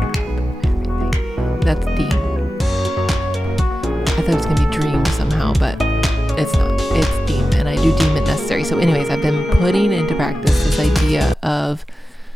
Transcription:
Already playing: string machine D#3 G#3 B3 G#4, alto saxophone F#4
0.02 synth pluck G#3 B3 D#4 G#4
0.14 analog synth bass B1, alto saxophone G#4, finger snap, kick
0.27 synth pluck G#3 B3 D#4 B4
0.63 analog synth bass E1, string machine E3 G3 F#4, synth pluck G3 B3 E4 F#4, kick
0.88 alto saxophone F#4
1.00 synth pluck G3 B3 E4 F#4
1.13 alto saxophone A#4, finger snap, kick
1.37 analog synth bass B1, synth pluck G3 B3 E4 F#4, alto saxophone B4
1.62 kick
1.74 analog synth bass E1
1.87 alto saxophone D#5
1.99 synth pluck G3 B3 E4 F#4
2.11 analog synth bass C#2, alto saxophone C#5, finger snap, kick
2.23 synth pluck G3 B3 E4 G4
2.36 alto saxophone B4
2.60 analog synth bass F#2, string machine C#3 F#3 A#3 F#4, synth pluck F#3 A#3 C#4 F#4 A#4, alto saxophone C#5, kick, closed hi-hat, crash
2.73 synth pluck A#3
2.85 synth pluck A#3 C#4 F#4 A#4, closed hi-hat
2.97 analog synth bass F#2, synth pluck A#3 C#4 F#4 C#5
3.09 synth pluck F#5, kick, snare, clap, closed hi-hat
3.34 alto saxophone A#4, closed hi-hat
3.46 synth pluck A#3
3.58 synth pluck F#3, alto saxophone F#4, kick, closed hi-hat
3.71 synth pluck A#3
3.83 analog synth bass A#1, synth pluck A#3 C#4 F#4 A#4, alto saxophone G#4, closed hi-hat
4.07 alto saxophone A#4, synth pluck F#5, kick, snare, clap, closed hi-hat
4.20 synth pluck A#3 C#4 F#4 A#4
4.32 analog synth bass A1, string machine E3 A3 E4, synth pluck A3 C#4 E4 A4, alto saxophone A4, closed hi-hat
4.45 synth pluck A3
4.57 synth pluck E3, kick, closed hi-hat
4.69 synth pluck A3
4.81 synth pluck A3 C#4 E4 F#4, closed hi-hat
4.93 analog synth bass A1, synth pluck A3 C#4 E4 A4
5.06 synth pluck E5, kick, snare, clap, closed hi-hat
5.31 closed hi-hat
5.43 synth pluck A3
5.55 synth pluck E3, kick, closed hi-hat
5.68 synth pluck A3
5.80 analog synth bass A1, synth pluck A3 C#4 E4 A4, alto saxophone D#5, closed hi-hat
6.04 synth pluck E5, kick, snare, clap, closed hi-hat
6.17 synth pluck A3 C#4 E4 G#4
6.29 synth pluck C#4, alto saxophone C#5, closed hi-hat
6.42 synth pluck A3
6.54 analog synth bass F#1, string machine A#2 C#3 G#3 F#4, synth pluck G#3 A#3 C#4 F#4 G#4, kick, closed hi-hat
6.66 synth pluck A#3
6.78 synth pluck A#3 C#4 F#4 G#4, open hi-hat
6.90 analog synth bass F#1, synth pluck A#3 C#4 F#4 G#4
7.02 synth pluck G#4, kick, snare, clap, closed hi-hat
7.27 alto saxophone B4, open hi-hat
7.40 synth pluck A#3
7.52 synth pluck G#3, kick, closed hi-hat
7.65 synth pluck A#3
7.76 analog synth bass F#1, synth pluck A#3 C#4 F#4 G#4, alto saxophone C#5, open hi-hat
8.01 synth pluck G#4, kick, snare, clap, closed hi-hat
8.13 synth pluck A#3 C#4 F#4 G#4
8.26 synth pluck C#4, open hi-hat
8.38 synth pluck A#3, alto saxophone A#4
8.50 synth pluck G#3 A#3 C#4 F#4 G#4, string machine G#4
8.63 synth pluck A#3
8.75 synth pluck A#3 C#4 F#4 A#4
8.87 synth pluck A#3 C#4 F#4 G#4
9.00 synth pluck G#4
9.37 synth pluck A#3
9.49 synth pluck G#3
9.61 synth pluck A#3
9.73 synth pluck A#3 C#4 F#4 A#4
9.98 synth pluck G#4, alto saxophone A#4
10.10 synth pluck A#3 C#4 F#4 G#4
10.23 synth pluck C#4, alto saxophone G#4
10.35 synth pluck A#3
10.47 analog synth bass E1, string machine E3 G#3 B3 G#4, synth pluck G#3 B3 E4 G#4, alto saxophone B4, kick, closed hi-hat, crash, shaker
10.59 synth pluck G#3 B3 E4 G#4, shaker
10.72 alto saxophone B4, open hi-hat, shaker
10.84 analog synth bass B1, shaker
10.96 alto saxophone A#4, kick, snare, clap, closed hi-hat, tambourine, shaker
11.09 shaker
11.21 analog synth bass B1, synth pluck G#3 B3 E4 G#4, alto saxophone B4, open hi-hat, shaker

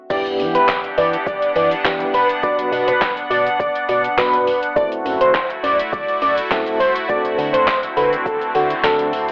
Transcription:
0.10 fm bass E2, analog synth pad E3 B3 D4 G4 F#5, synth keys G3 B3 D4 E4 G4, analog synth lead D5, kick, crash, shaker
0.26 closed hi-hat, shaker
0.39 fm bass E3, open hi-hat, shaker
0.55 analog synth lead B4, closed hi-hat, shaker
0.68 fm bass E2, kick, snare, clap, tambourine, shaker
0.84 closed hi-hat, shaker
0.98 fm bass E3, analog synth lead D5, open hi-hat, shaker
1.14 closed hi-hat, shaker
1.27 fm bass B1, analog synth lead D5, kick, shaker
1.42 closed hi-hat, shaker
1.56 fm bass E3, analog synth lead D5, open hi-hat, shaker
1.72 closed hi-hat, shaker
1.85 fm bass E3, synth keys G3 B3 D4 E4 G4, kick, snare, clap, tambourine, shaker
2.00 closed hi-hat, shaker
2.14 fm bass A1, analog synth lead B4, open hi-hat, shaker
2.29 closed hi-hat, shaker
2.43 fm bass B1, synth keys F#3 B3 D4 F#4 B4, analog synth lead D5, kick, shaker
2.59 closed hi-hat, shaker
2.72 fm bass B2, open hi-hat, shaker
2.88 analog synth lead B4, closed hi-hat, shaker
3.01 fm bass B1, kick, snare, clap, tambourine, shaker
3.17 closed hi-hat, shaker
3.30 fm bass B2, analog synth lead D5, open hi-hat, shaker
3.47 closed hi-hat, shaker
3.60 fm bass F#1, analog synth lead D5, kick, shaker
3.75 closed hi-hat, shaker
3.89 fm bass B2, analog synth lead D5, open hi-hat, shaker
4.04 closed hi-hat, shaker
4.18 fm bass B2, synth keys F#3 B3 D4 F#4 B4, analog synth lead B4, kick, snare, clap, tambourine, shaker
4.33 closed hi-hat, shaker
4.47 fm bass E1, open hi-hat, shaker
4.63 closed hi-hat, shaker
4.76 fm bass F#1, synth keys A3 C4 E4 F#4 A4, analog synth pad A3 E4 F#4, analog synth lead D5, kick, shaker
4.92 closed hi-hat, shaker
5.06 fm bass F#2, open hi-hat, shaker
5.21 analog synth lead C5, closed hi-hat, shaker
5.34 fm bass F#1, kick, snare, clap, tambourine, shaker
5.50 closed hi-hat, shaker
5.63 fm bass F#2, analog synth lead D5, open hi-hat, shaker
5.79 closed hi-hat, shaker
5.92 fm bass C2, analog synth lead D5, kick, shaker
6.08 closed hi-hat, shaker
6.22 fm bass F#2, analog synth lead D5, open hi-hat, shaker
6.37 closed hi-hat, shaker
6.51 fm bass F#2, synth keys A3 C4 E4 F#4 A4, kick, snare, clap, tambourine, shaker
6.66 closed hi-hat, shaker
6.80 fm bass C2, analog synth lead C5, open hi-hat, shaker
6.96 closed hi-hat, shaker
7.09 fm bass D2, analog synth pad D3 C4, synth keys A3 C4 D4 F#4 A4, analog synth lead D5, kick, shaker
7.25 closed hi-hat, shaker
7.38 fm bass D3, open hi-hat, shaker
7.53 analog synth lead C5, closed hi-hat, shaker
7.67 fm bass D2, kick, snare, clap, tambourine, shaker
7.83 closed hi-hat, shaker
7.97 fm bass D3, analog synth lead B4, open hi-hat, shaker
8.13 closed hi-hat, shaker
8.25 fm bass A1, analog synth lead A4, kick, shaker
8.41 closed hi-hat, shaker
8.54 fm bass D3, analog synth lead F#4, open hi-hat, shaker
8.70 closed hi-hat, shaker
8.84 fm bass D3, synth keys A3 C4 D4 F#4 A4, analog synth lead A4, kick, snare, clap, tambourine, shaker
8.99 closed hi-hat, shaker
9.13 fm bass D2, open hi-hat, shaker
9.28 closed hi-hat, shaker

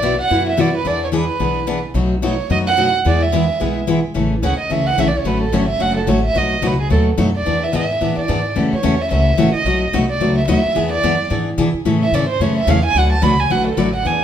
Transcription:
Already playing: upright bass B1, violin D5
0.02 steel-string acoustic guitar B2 E3 B3 E4 F#4
0.21 violin F#5
0.30 upright bass F#2, steel-string acoustic guitar B2 E3 B3 E4 F#4
0.49 violin E5
0.57 steel-string acoustic guitar B2 E3 B3 E4 F#4, violin D5
0.77 violin B4
0.85 upright bass E2, steel-string acoustic guitar E3 B3 D4 G#4, violin D5
1.04 violin C#5
1.12 steel-string acoustic guitar E3 B3 D4 G#4
1.16 violin B4
1.39 upright bass B1, steel-string acoustic guitar E3 B3 D4 G#4
1.67 steel-string acoustic guitar E3 B3 D4 G#4
1.94 upright bass B1, steel-string acoustic guitar B2 F#3 A3 D#4 F#4
2.22 steel-string acoustic guitar B2 F#3 A3 D#4 F#4, violin C#5
2.50 upright bass F#2, steel-string acoustic guitar B2 F#3 A3 D#4 F#4, violin D#5
2.67 violin F#5
2.77 steel-string acoustic guitar B2 F#3 A3 D#4 F#4
3.05 upright bass E2, steel-string acoustic guitar E3 G#3 B3 E4 G#4, violin D5
3.22 violin E5
3.32 steel-string acoustic guitar E3 G#3 B3 E4 G#4
3.60 upright bass B1, steel-string acoustic guitar E3 G#3 B3 E4 G#4
3.87 steel-string acoustic guitar E3 G#3 B3 E4 G#4
4.14 upright bass A1, steel-string acoustic guitar C#3 E3 A3 C#4 G#4
4.42 upright bass D2, steel-string acoustic guitar C#3 E3 A3 C#4 G#4, violin F#5
4.59 violin D#5, muted upright bass stroke
4.70 upright bass C#2, steel-string acoustic guitar C#3 E3 A3 C#4 G#4, violin E5
4.87 violin F#5
4.97 upright bass B1, steel-string acoustic guitar C#3 E3 A3 C#4 G#4, violin E5
5.08 violin D5
5.18 violin C#5
5.24 upright bass A1, steel-string acoustic guitar D3 F#3 A3 C#4 F#4, violin B4
5.42 violin A4
5.52 upright bass G#1, steel-string acoustic guitar D3 F#3 A3 C#4 F#4, violin C#5
5.69 violin E5
5.79 upright bass F#1, steel-string acoustic guitar D3 F#3 A3 C#4 F#4, violin F#5
5.97 violin A4
6.06 upright bass A1, steel-string acoustic guitar D3 F#3 A3 C#4 F#4, violin C#5
6.25 violin E5
6.35 upright bass B1, steel-string acoustic guitar B2 F#3 A3 D#4 F#4, violin D#5
6.62 upright bass C#2, steel-string acoustic guitar B2 F#3 A3 D#4 F#4
6.67 violin B4
6.80 violin G#4
6.90 upright bass D#2, steel-string acoustic guitar B2 F#3 A3 D#4 F#4, violin A4
7.18 upright bass F#2, steel-string acoustic guitar B2 F#3 A3 D#4 F#4
7.37 violin D5
7.46 upright bass E2, steel-string acoustic guitar E3 B3 D4 G#4
7.64 violin E5
7.73 upright bass G#2, steel-string acoustic guitar E3 B3 D4 G#4, violin E5
8.01 upright bass A2, steel-string acoustic guitar E3 B3 D4 G#4
8.17 violin D5, muted upright bass stroke
8.28 upright bass G#2, steel-string acoustic guitar E3 B3 D4 G#4
8.56 upright bass F#2, steel-string acoustic guitar C#3 E3 A3 C#4 F#4
8.72 violin C#5, muted upright bass stroke
8.83 upright bass E2, steel-string acoustic guitar C#3 E3 A3 C#4 F#4
9.02 violin E5
9.10 upright bass C#2, steel-string acoustic guitar C#3 E3 A3 C#4 F#4, violin E5
9.37 upright bass A1, steel-string acoustic guitar C#3 E3 A3 C#4 F#4
9.53 violin D#5, muted upright bass stroke
9.65 upright bass B1, steel-string acoustic guitar B2 F#3 A3 D#4 F#4
9.93 upright bass C2, steel-string acoustic guitar B2 F#3 A3 D#4 F#4
10.10 violin D5
10.20 upright bass C#2, steel-string acoustic guitar B2 F#3 A3 D#4 F#4
10.37 violin E5
10.48 upright bass D#2, steel-string acoustic guitar B2 F#3 A3 D#4 F#4, violin E5
10.64 muted upright bass stroke
10.75 upright bass E2, steel-string acoustic guitar E3 B3 D4 G#4
10.93 violin D5
11.03 upright bass F#2, steel-string acoustic guitar E3 B3 D4 G#4
11.30 upright bass G#2, steel-string acoustic guitar E3 B3 D4 G#4
11.58 upright bass B2, steel-string acoustic guitar E3 B3 D4 G#4
11.74 muted upright bass stroke
11.85 upright bass A2, steel-string acoustic guitar C#3 E3 A3 C#4 G#4
12.03 violin E5
12.12 upright bass G#2, steel-string acoustic guitar C#3 E3 A3 C#4 G#4, violin D5
12.29 violin C5
12.40 upright bass F#2, steel-string acoustic guitar C#3 E3 A3 C#4 G#4, violin C#5
12.58 violin E5
12.67 upright bass E2, steel-string acoustic guitar C#3 E3 A3 C#4 G#4, violin F5
12.85 violin G#5
12.94 upright bass D2, steel-string acoustic guitar D3 F#3 A3 D4 F#4 B4, violin F#5
13.12 violin A5
13.22 upright bass C#2, steel-string acoustic guitar D3 F#3 A3 D4 F#4 B4, violin B5
13.40 violin G#5
13.50 upright bass B1, steel-string acoustic guitar D3 F#3 A3 D4 F#4 B4, violin F#5
13.67 violin A4
13.77 upright bass A1, steel-string acoustic guitar D3 F#3 A3 D4 F#4 B4, violin D5
13.95 violin F#5
14.05 upright bass E2, steel-string acoustic guitar E3 B3 D4 G#4, violin G#5

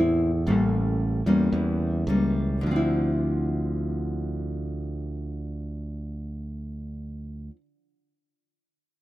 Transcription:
Already playing: fingered electric bass E2, nylon-string guitar A2 E4
0.00 nylon-string guitar C4
0.47 fingered electric bass A1, nylon-string guitar A2 G3 A#3 C#4
1.26 fingered electric bass E2, nylon-string guitar G3 A#3 C#4
1.52 fingered electric bass E2, nylon-string guitar E3
2.07 fingered electric bass C#2, nylon-string guitar G3 A#3 C#4
2.61 fingered electric bass D2, nylon-string guitar D3
2.66 nylon-string guitar F3
2.71 nylon-string guitar C4
2.76 nylon-string guitar E4

